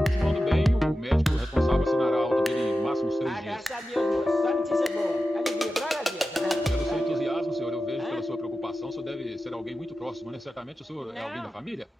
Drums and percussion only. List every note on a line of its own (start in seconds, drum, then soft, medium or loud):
0.06 finger snap loud
0.06 kick loud
0.66 kick loud
1.26 finger snap loud
1.26 kick loud
2.46 finger snap loud
3.66 finger snap loud
4.86 finger snap loud
5.46 snare medium
5.61 snare soft
5.76 snare medium
5.91 snare medium
6.06 snare medium
6.21 snare medium
6.36 snare medium
6.51 snare medium
6.66 kick medium
6.66 snare medium